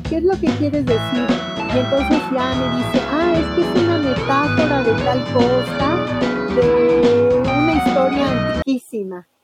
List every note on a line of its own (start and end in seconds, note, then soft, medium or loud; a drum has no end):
0.05 0.22 D2 medium
0.05 kick loud
0.05 closed hi-hat medium
0.32 0.42 C#2 medium
0.32 closed hi-hat medium
0.46 0.64 G#1 medium
0.46 snare medium
0.46 closed hi-hat medium
0.73 0.82 E1 medium
0.73 kick medium
0.73 closed hi-hat medium
0.87 1.05 A1 medium
0.87 1.12 A2 medium
0.87 1.12 E3 medium
0.87 1.17 E5 medium
0.87 kick medium
0.87 closed hi-hat medium
1.14 1.23 C#2 medium
1.14 1.27 A2 medium
1.14 1.28 E3 medium
1.14 1.31 C#5 medium
1.14 closed hi-hat medium
1.28 1.45 E2 medium
1.28 1.53 A2 medium
1.28 1.54 F#3 medium
1.28 1.58 E5 medium
1.28 snare loud
1.28 closed hi-hat medium
1.56 1.65 C#2 medium
1.56 1.69 A2 medium
1.56 1.69 F#3 medium
1.56 1.69 G3 medium
1.56 1.69 B3 medium
1.56 1.69 C#4 medium
1.56 1.69 E4 medium
1.56 1.69 A4 medium
1.56 1.69 A5 medium
1.56 closed hi-hat medium
1.69 1.87 A1 medium
1.69 1.94 A2 medium
1.69 1.95 G3 medium
1.69 1.71 D#5 medium
1.69 kick loud
1.69 closed hi-hat medium
1.73 2.00 E5 medium
1.97 2.06 C#2 medium
1.97 2.10 A2 medium
1.97 2.10 G3 medium
1.97 2.05 G5 medium
1.97 closed hi-hat medium
2.11 2.28 E2 medium
2.11 2.36 A2 medium
2.11 2.36 F#3 medium
2.11 2.21 A5 medium
2.11 snare loud
2.11 closed hi-hat medium
2.38 2.47 F#1 medium
2.38 2.51 A2 medium
2.38 2.51 F#3 medium
2.38 3.38 E5 medium
2.38 closed hi-hat medium
2.52 2.69 E1 medium
2.52 2.77 E2 medium
2.52 2.77 B2 medium
2.52 kick medium
2.52 closed hi-hat medium
2.79 2.88 A1 medium
2.79 2.92 E2 medium
2.79 2.92 B2 medium
2.79 closed hi-hat medium
2.93 3.11 C#2 medium
2.93 3.18 E2 medium
2.93 3.18 C#3 loud
2.93 snare loud
2.93 closed hi-hat medium
3.20 3.29 E2 medium
3.20 3.33 E2 medium
3.20 3.33 C#3 medium
3.20 3.59 F#3 medium
3.20 3.59 B3 medium
3.20 3.59 D4 medium
3.20 3.59 E4 medium
3.20 3.59 G#4 medium
3.20 snare soft
3.20 closed hi-hat medium
3.34 3.52 D2 medium
3.34 3.59 E2 medium
3.34 3.59 D3 medium
3.34 4.14 D5 medium
3.34 kick loud
3.34 closed hi-hat medium
3.61 3.70 C#2 medium
3.61 3.74 E2 medium
3.61 3.74 D3 medium
3.61 3.74 F#3 medium
3.61 3.74 B3 medium
3.61 3.74 D4 medium
3.61 3.74 E4 medium
3.61 3.75 G#4 medium
3.61 closed hi-hat medium
3.75 3.93 G#1 medium
3.75 4.00 E2 medium
3.75 4.00 C#3 medium
3.75 snare medium
3.75 closed hi-hat medium
4.02 4.12 E1 medium
4.02 4.14 E2 medium
4.02 4.15 C#3 medium
4.02 closed hi-hat medium
4.16 4.33 E1 medium
4.16 4.41 E2 medium
4.16 4.41 B2 medium
4.16 5.01 B4 medium
4.16 kick loud
4.16 closed hi-hat medium
4.43 4.52 G#1 medium
4.43 4.56 E2 medium
4.43 4.56 B2 medium
4.43 closed hi-hat medium
4.57 4.75 B1 medium
4.57 4.82 E2 medium
4.57 4.82 C#3 medium
4.57 snare loud
4.57 closed hi-hat medium
4.84 4.94 G#1 medium
4.84 4.97 E2 medium
4.84 4.97 C#3 medium
4.84 4.97 F#3 medium
4.84 4.97 B3 medium
4.84 4.97 D4 medium
4.84 4.97 E4 medium
4.84 4.97 G#4 medium
4.84 closed hi-hat medium
4.98 5.15 E1 medium
4.98 5.23 E2 medium
4.98 5.23 D3 medium
4.98 6.19 D5 medium
4.98 kick loud
4.98 closed hi-hat medium
5.25 5.35 G#1 medium
5.25 5.38 E2 medium
5.25 5.38 D3 medium
5.25 closed hi-hat medium
5.39 5.57 B1 medium
5.39 5.64 E2 medium
5.39 5.64 C#3 medium
5.39 snare loud
5.39 closed hi-hat medium
5.66 5.76 C#2 medium
5.66 5.79 E2 medium
5.66 5.79 C#3 medium
5.66 6.20 D5 medium
5.66 closed hi-hat medium
5.79 5.97 E1 medium
5.79 6.05 E2 medium
5.79 6.05 B2 medium
5.79 6.05 F#3 medium
5.79 6.05 B3 medium
5.79 6.05 D4 medium
5.79 6.05 E4 medium
5.79 6.06 G#4 medium
5.79 kick loud
5.79 closed hi-hat medium
6.07 6.17 A1 medium
6.07 6.20 E2 medium
6.07 6.20 B2 medium
6.07 closed hi-hat medium
6.21 6.39 C#2 medium
6.21 6.46 E2 medium
6.21 6.46 C#3 medium
6.21 6.46 F#3 medium
6.21 6.46 B3 medium
6.21 6.46 D4 medium
6.21 6.46 E4 medium
6.21 6.47 G#4 medium
6.21 6.35 B4 medium
6.21 snare medium
6.21 closed hi-hat medium
6.36 6.49 B4 medium
6.48 6.61 E2 medium
6.48 6.58 E2 medium
6.48 6.62 C#3 medium
6.48 6.63 G4 medium
6.48 snare soft
6.48 closed hi-hat medium
6.62 6.80 D2 medium
6.62 6.87 E2 medium
6.62 6.87 D3 medium
6.62 6.75 E4 medium
6.62 kick loud
6.62 closed hi-hat medium
6.77 6.99 E4 medium
6.89 6.99 C#2 medium
6.89 7.02 E2 medium
6.89 7.02 D3 medium
6.89 closed hi-hat medium
7.03 7.21 G#1 medium
7.03 7.28 E2 medium
7.03 7.28 C#3 medium
7.03 snare loud
7.03 closed hi-hat medium
7.30 7.39 E1 medium
7.30 7.44 E2 medium
7.30 7.44 C#3 medium
7.30 kick medium
7.30 closed hi-hat medium
7.44 7.62 B1 medium
7.44 7.70 B2 medium
7.44 7.70 F#3 medium
7.44 7.72 G5 medium
7.44 kick loud
7.44 closed hi-hat medium
7.71 7.81 D#2 medium
7.71 7.85 B2 medium
7.71 7.85 F#3 medium
7.71 closed hi-hat medium
7.76 8.16 F#5 medium
7.85 8.03 F#2 medium
7.85 8.11 B2 medium
7.85 8.49 F#3 medium
7.85 8.11 G#3 medium
7.85 8.49 B3 medium
7.85 8.49 C#4 medium
7.85 8.49 D#4 medium
7.85 8.50 A4 medium
7.85 snare loud
7.85 closed hi-hat medium
8.13 8.22 D#2 medium
8.13 8.26 B2 medium
8.13 8.26 G#3 medium
8.13 8.62 D#5 medium
8.13 closed hi-hat medium
8.26 8.44 B1 medium
8.26 8.52 B2 medium
8.26 8.52 A3 medium
8.26 kick loud
8.26 closed hi-hat medium
8.54 8.62 D#2 medium
8.54 8.62 B2 medium
8.54 8.62 F#3 medium
8.54 8.62 A3 medium
8.54 8.62 B3 medium
8.54 8.62 C#4 medium
8.54 8.62 D#4 medium
8.54 8.62 B4 medium
8.54 closed hi-hat medium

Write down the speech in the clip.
¿Qué es lo que quieres decir? Y entonces ya me dice, ah, es que es una metáfora de tal cosa, de una historia antiquísima,